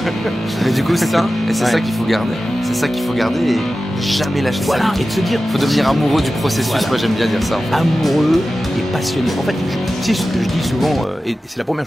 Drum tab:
CC |--------|--------|--------|--------|
SD |--------|--------|--------|--------|
BD |--------|--------|--------|--------|

CC |x-x-x-x-|x-x-x-x-|x-x-x-x-|x-x-x-x-|
SD |----o---|----o---|----o---|----o---|
BD |o-----o-|o-------|o-----o-|o-------|

CC |x-x-x-x-|
SD |--o---o-|
BD |o--ooo-o|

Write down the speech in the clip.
mais du coup, c'est ça, et c'est ouais. ça qu'il faut garder. Ouais. C'est ça qu'il faut garder et jamais lâcher voilà, ça. Voilà, et de se dire. faut devenir si amoureux je... du processus. Voilà. Moi, j'aime bien dire ça. En fait. Amoureux et passionné. En fait, je, tu sais ce que je dis souvent, euh, et c'est la première